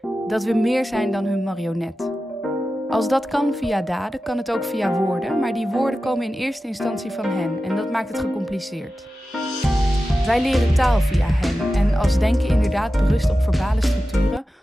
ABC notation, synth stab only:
X:1
M:4/4
L:1/16
Q:1/4=100
K:Gm
V:1 name="Synth stab"
[B,FG]3 [B,FG] z2 [B,FG] z6 [B,FG] z2 | [CEB]3 [CEB] z2 [CEB] z6 z [CEB]2 | [B,FG]3 [B,FG] z2 [B,FG] z6 [B,FG] z2 | [CEB]3 [CEB] z2 [CEB] z6 z [CEB]2 |
[B,FG]3 [B,FG] z2 [B,FG] z6 [B,FG] z2 | [CEB]3 [CEB] z2 [CEB] z6 z [CEB]2 |]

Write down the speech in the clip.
dat we meer zijn dan hun marionet. Als dat kan via daden, kan het ook via woorden, maar die woorden komen in eerste instantie van hen en dat maakt het gecompliceerd. Wij leren taal via hen en als denken inderdaad berust op verbale structuren,